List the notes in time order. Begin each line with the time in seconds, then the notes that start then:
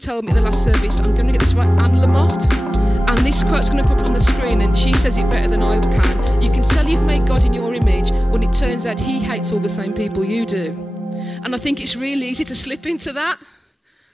0.27 F1 F3 C4 F5
0.31 F3 F4 G4, kick
0.35 G#4
0.51 G#3 F4, cross-stick, closed hi-hat
0.56 C5
0.68 kick
0.75 snare
0.83 G5
0.90 F3, cross-stick
0.96 G#1 C4 G4, closed hi-hat
1.01 G#4
1.34 closed hi-hat
1.41 F2, kick, snare, closed hi-hat
1.61 F3 C4 G4
1.65 G#4
1.78 cross-stick
1.86 closed hi-hat
2.03 F3 C4
2.09 G4 G#4
2.30 cross-stick, closed hi-hat
2.44 kick
2.52 snare
2.66 F3, cross-stick
2.73 G#1 C4 G4, closed hi-hat
2.78 G#4
2.96 D#1
3.10 closed hi-hat
3.18 F1, kick, snare, closed hi-hat
3.32 cross-stick
3.38 F3 C4 G4 G#4
3.62 closed hi-hat
3.80 F3 C4
3.84 G4, kick
3.88 G#4
4.06 cross-stick, closed hi-hat
4.21 kick
4.28 snare
4.43 F3, cross-stick
4.49 G#1 C4 G4 A#4, closed hi-hat
4.54 G#4
4.72 G1
4.87 closed hi-hat
4.94 F1, kick, snare, closed hi-hat
5.15 F3 C4 G4 G#4
5.31 cross-stick
5.38 closed hi-hat
5.57 F3 C4
5.62 G4 G#4
5.83 cross-stick, closed hi-hat
5.97 kick
6.05 snare
6.19 cross-stick
6.23 G#1 F3 C4, closed hi-hat
6.29 G4 G#4
6.63 closed hi-hat
6.71 G1, kick, snare, closed hi-hat
6.86 cross-stick
6.91 F3 C4 G4
6.96 G#4
7.15 closed hi-hat
7.31 F3 C4
7.37 F1 F3 G4, kick
7.44 F4 G#4
7.54 G#3
7.58 C5
7.65 G5
7.75 F3
7.79 F1 C4 G4, kick
7.87 G#4